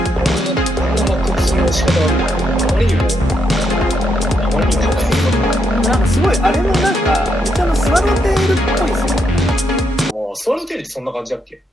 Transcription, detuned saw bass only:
1.88 F2
2.08 C2
2.80 F2
3.20 C2
5.12 F2
5.33 C2
6.04 F2
8.37 F2
8.57 C2
9.28 F2

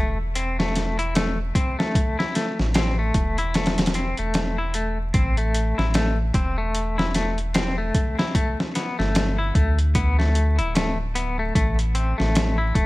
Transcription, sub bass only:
Already playing: E1
2.59 A1
3.15 E1
4.18 E1
5.15 A1
5.78 A1
6.35 E1
8.99 G1
9.56 D2
10.59 D1
11.56 A1
12.20 A1
12.76 E1

